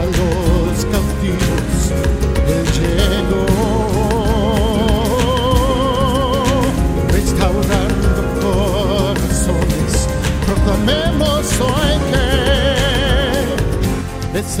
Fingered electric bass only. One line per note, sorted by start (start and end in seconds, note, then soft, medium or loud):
0.14 0.39 C#2 loud
0.46 0.84 A#1 loud
0.95 1.30 C#2 medium
1.41 1.65 A#1 loud
1.72 2.10 D#2 loud
2.21 2.32 C#2 loud
2.35 2.60 C#2 medium
2.67 3.29 G#1 loud
3.47 3.83 A#1 medium
3.93 4.18 C2 medium
4.25 4.63 C#2 loud
4.74 4.85 D#2 medium
4.88 5.13 C#2 medium
5.20 5.44 C#2 loud
5.51 5.89 A#1 loud
6.00 6.36 C#2 medium
6.46 6.70 A#1 loud
6.78 7.16 D#2 loud
7.27 7.38 C#2 loud
7.41 7.65 C#2 medium
7.72 8.35 G#1 loud
8.53 8.88 A#1 loud
8.99 9.23 C2 loud
9.30 9.68 C#2 loud
9.79 9.90 D#2 medium
9.93 10.18 C#2 medium
10.25 10.49 C#2 loud
10.56 10.94 A#1 loud
11.05 11.41 C#2 loud
11.51 11.76 A#1 loud
11.83 12.21 D#2 loud
12.32 12.43 C#2 medium
12.46 12.70 C#2 medium
12.77 13.40 G#1 loud
13.58 13.94 G#1 medium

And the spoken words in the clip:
a los cautivos, Él llegó, restaurando corazones, proclamemos hoy que es